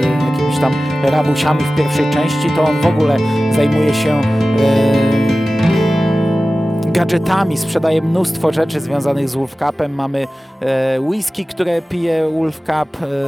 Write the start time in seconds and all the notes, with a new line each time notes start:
Already playing: D4 G4
0.03 D3
0.20 C4
0.39 A4
0.56 D4
0.72 C4
0.90 D4
1.07 C4
1.25 D4
1.42 D3
1.60 C4
1.77 A4
1.95 D4
2.13 C4
2.30 D4
2.48 C4
2.66 D4
2.83 A2
3.00 C4
3.18 A4
3.36 E4
3.54 C4
3.72 E4
3.89 C4
4.05 E4
4.23 A2
4.41 C4
4.58 A4
4.76 E4
4.94 C4
5.12 E4
5.29 C4
5.46 E4
5.59 A2
5.63 E3 G3
5.70 C4 E4
5.76 A4